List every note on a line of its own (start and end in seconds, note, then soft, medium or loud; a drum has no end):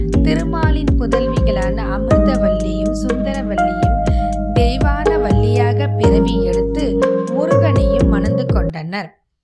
0.00 0.60 G#1 loud
0.00 0.13 E3 medium
0.00 0.14 A#3 medium
0.00 0.14 C#4 medium
0.00 2.13 G4 medium
0.13 0.59 E3 soft
0.13 0.59 A#3 soft
0.13 0.60 C#4 medium
0.13 kick medium
0.13 closed hi-hat medium
0.39 closed hi-hat medium
0.63 1.34 G#1 loud
0.63 kick medium
0.87 kick medium
0.87 closed hi-hat soft
1.12 2.14 C5 medium
1.12 cross-stick loud
1.12 closed hi-hat medium
1.36 2.08 G#1 loud
1.36 kick medium
1.36 closed hi-hat medium
1.62 closed hi-hat medium
2.10 3.79 G#1 loud
2.10 3.54 G3 medium
2.10 3.54 G#3 soft
2.10 3.55 D#4 medium
2.10 3.63 D#5 loud
2.10 kick loud
2.10 closed hi-hat medium
2.35 closed hi-hat medium
2.60 closed hi-hat medium
2.86 closed hi-hat medium
3.09 cross-stick loud
3.09 closed hi-hat medium
3.34 closed hi-hat medium
3.58 5.10 F5 loud
3.58 closed hi-hat medium
3.83 4.53 G#1 loud
3.83 kick medium
3.83 closed hi-hat soft
4.06 kick medium
4.06 closed hi-hat medium
4.33 closed hi-hat medium
4.56 5.27 G#1 loud
4.56 kick medium
4.81 kick medium
4.81 closed hi-hat soft
5.06 6.00 G#4 medium
5.06 cross-stick loud
5.06 closed hi-hat medium
5.30 6.01 G#2 loud
5.30 kick medium
5.30 closed hi-hat medium
5.56 closed hi-hat medium
6.04 6.98 G#1 loud
6.04 6.70 F3 medium
6.04 6.70 G3 soft
6.04 6.70 C#4 medium
6.04 7.05 A#4 loud
6.04 kick loud
6.04 closed hi-hat medium
6.28 closed hi-hat medium
6.53 closed hi-hat medium
6.79 closed hi-hat soft
7.02 7.16 C5 medium
7.02 cross-stick loud
7.02 closed hi-hat medium
7.27 closed hi-hat medium
7.51 7.75 G#2 loud
7.51 8.70 C#5 medium
7.51 closed hi-hat soft
7.76 8.26 G#1 loud
7.76 kick medium
7.76 closed hi-hat soft
7.99 8.46 F3 soft
7.99 8.46 G3 soft
7.99 8.46 C#4 medium
7.99 kick medium
7.99 closed hi-hat medium
8.25 8.48 C3 medium
8.25 closed hi-hat medium
8.49 8.70 G#1 loud
8.49 kick medium